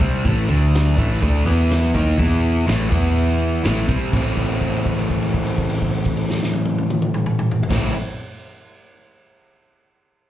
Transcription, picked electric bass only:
0.01 C2
0.26 A1
0.49 D2
0.99 A1
1.23 D2
1.47 E2
1.95 D#2
2.20 E2
2.69 A1
2.92 E2
3.66 A1
3.89 C2
4.13 A1
7.70 A1

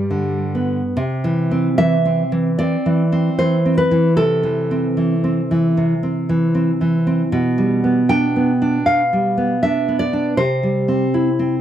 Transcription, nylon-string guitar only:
Already playing: G2 G3
0.11 D3
0.55 B3
0.97 C3
1.24 E3
1.51 C4
1.78 E3 E5
2.05 C4
2.32 E3
2.59 C4 D5
2.86 E3
3.12 C4
3.39 E3 C5
3.65 C4
3.78 B4
3.91 E3
4.17 C3 A4
4.43 E3
4.71 C4
4.97 E3
5.24 C4
5.51 E3
5.77 C3
6.03 C4
6.29 E3
6.55 C4
6.81 E3
7.07 C4
7.32 B2
7.58 G3
7.84 B3
8.09 D4 G5
8.36 B3
8.62 D4
8.86 B2 F5
9.13 G3
9.38 B3
9.63 D4 E5
9.88 B3
9.99 D5
10.13 D4
10.37 C3 C5
10.63 G3
10.88 C4
11.14 E4
11.39 C4

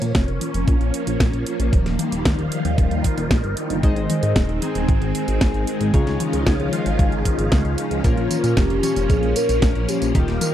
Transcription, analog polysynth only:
3.83 G#3 D#4 G#4 C5 D#5
4.62 G#3 D#4 G#4 C5 G#5
5.94 C#3 D#4 F4 G#4 C#5
6.73 C#3 D#4 F4 G#4 F5
8.04 A#2 A#3 C#4 F4 A#4
8.83 A#2 A#3 C#4 F4 C#5
10.15 D#3 A#3 D#4 F4 G4

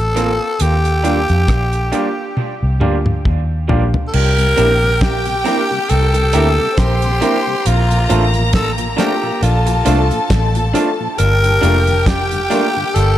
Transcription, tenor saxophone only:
Already playing: A4
0.62 G4
4.08 A4
4.14 A#4
5.02 G4
5.89 A4
6.79 G4
7.67 F4
8.55 A4
8.99 G4
9.43 F4
11.19 A#4
12.07 G4
12.94 A4

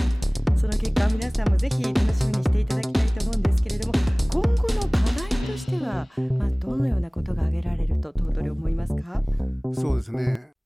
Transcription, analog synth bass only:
0.22 D1
0.35 D1
0.47 D2
0.72 D1
0.85 D1
0.97 D2
1.22 D1
1.34 D1
1.46 C2
1.71 C3
1.84 C3
1.96 C2
2.21 C3
2.33 C3
2.46 C2
2.70 C3
2.83 C3
2.95 C2
3.20 D1
3.33 D1
3.45 D2
3.69 D1
3.82 D1
3.94 D2
4.19 D1
4.32 D1
4.44 D2
4.69 D1
4.81 D1
4.94 D2
5.18 D1
5.31 D1
5.43 C2
5.68 C3
5.81 C3
5.92 C2
6.17 C3
6.30 C3
6.42 C2
6.67 C3
6.80 C3
6.91 C2
7.16 D1
7.29 D1
7.41 D2
7.66 D1
7.79 D1
7.91 D2
8.15 D1
8.28 D1
8.40 D2
8.65 D1
8.78 D1
8.90 D2
9.15 D1
9.28 D1
9.39 C2
9.64 C3
9.77 C3
9.89 C2
10.14 C3
10.27 C3

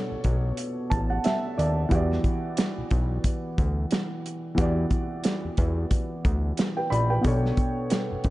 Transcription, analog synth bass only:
0.12 B1
0.25 B1
0.92 A1
1.59 D#2
1.92 E2
2.78 B1
2.92 B1
3.58 D2
4.58 E2
5.45 E2
5.58 E2
6.25 D2
6.92 A#1
7.25 B1
8.12 F#1
8.25 F#1

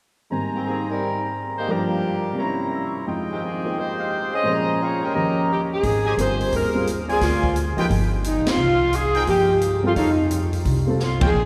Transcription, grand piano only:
0.30 G#2 D#3 G3 A#3 C4
1.68 G2 F3 G3 A#3 F4
2.33 C3 G3
2.38 A#3 C#4
2.44 E4
3.06 F2 F3 G#3 D#4 G5
3.64 A#3 F4 G4 C5
4.43 A#2 F3 G#3 C#4
4.49 C5
5.14 D#2 D#3 F3 C#4 G4
6.18 G3 C4 F4 A#4
6.74 G3 C4 F4 G#4
7.77 F3 A#3 D#4 G4
9.26 F3 A#3 D#4 G4
9.83 G3 C4 F4 A4
10.87 G3 C4 F4 A4
11.20 F3 A#3 D#4 F4

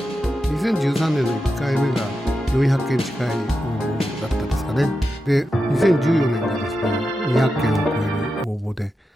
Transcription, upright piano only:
Already playing: C#2 C#3
0.23 C4 C#4 F4 A#4
0.73 C4 C#4 F4 G#4
1.24 C4 C#4 F4 G#4
1.44 A#1 A#2
1.74 A#3 C#4 F4 G#4
2.26 A#3 C#4 F4 G#4
2.77 A#3 C#4 F4 G4
3.28 A#3 C#4 F4 G#4
3.48 D#2 D#3
3.79 G#3 C4 D#4 G#4
4.30 G#3 C4 D#4 G#4
4.51 D#2 D#3
4.81 G3 A#3 D#4 G4
5.52 A#1 A#2
5.81 A3 A#3 D4 F4 A4
6.33 F4 A4
6.42 A3 A#3 D4 F4 C5
6.82 A3 A#3 D4 F4 A4
7.34 A3 A#3 D4 F4 A4
7.55 D#2 D#3
7.85 A#3 D4 D#4 G4 A#4
8.36 G4 C5

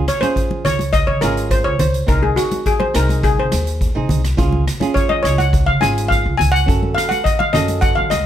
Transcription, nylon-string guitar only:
0.21 C#4 F4 G#4
1.22 C#4 F4 G#4
2.06 C4 D#4 G#4
2.94 C4 D#4 G#4
3.95 C4 D#4 G#4
4.37 C#4 F4 G#4
4.80 C#4 F4 G#4
5.81 C#4 F4 G#4
6.66 C#4 F#4 A4
7.53 C#4 F#4 A4

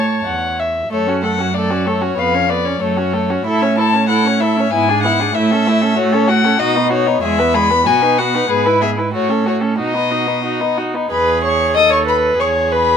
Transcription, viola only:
Already playing: C#5
0.90 A3
1.07 C#4
1.23 A3
1.38 C#4
1.54 A3
1.70 C#4
1.86 A3
2.02 C#4
2.17 B3
2.33 C#4
2.49 B3
2.66 C#4
2.81 A3
2.97 C#4
3.14 A3
3.30 C#4
3.45 E4
3.61 C#4
3.77 E4
3.93 C#4
4.09 E4
4.25 C#4
4.41 E4
4.57 C#4
4.73 B3
4.89 D4
5.04 B3
5.20 D4
5.36 A3
5.51 C#4
5.68 A3
5.83 C#4
5.98 A3
6.14 C#4
6.30 A3
6.45 C#4
6.61 D#4
6.76 B3
6.92 D#4
7.07 B3
7.24 G#3
7.39 B3
7.54 G#3
7.70 B3
7.86 B3
8.02 D#4
8.19 B3
8.35 D#4
8.50 B3
8.66 E4
8.81 B3
8.96 E4
9.13 A3
9.29 C#4
9.46 A3
9.61 C#4
9.78 D#4
9.95 B3
10.11 D#4
10.27 B3
10.44 D#4
10.60 B3
10.77 D#4
10.94 B3
11.10 G#4
11.75 A4
12.39 G#4

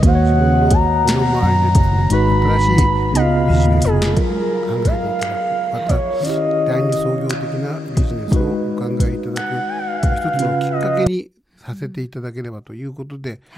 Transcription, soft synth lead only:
0.06 F#5
0.73 A#5
2.11 B5
3.15 F5
3.84 G#4
4.11 A4
4.16 A#4
4.86 F5
5.88 C#5
6.23 D#5
9.35 F#5
9.69 G#5
9.78 F#5
9.87 F5
9.96 E5 F#5
10.03 F5
10.72 D#5

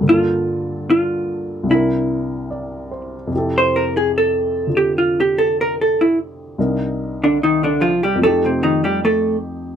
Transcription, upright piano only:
0.01 G2 D3
0.06 A#3 F4
0.11 A4
1.63 C2 C3
1.68 D4 E4
1.74 A#4
2.50 D5
2.91 C5
3.27 F2 C3
3.33 E4 G4
3.38 A4
4.67 D3 F4 A4
6.58 C2 C3 D4 D#4 A#4
8.15 F2 F3
8.21 A3 D#4
8.26 G4

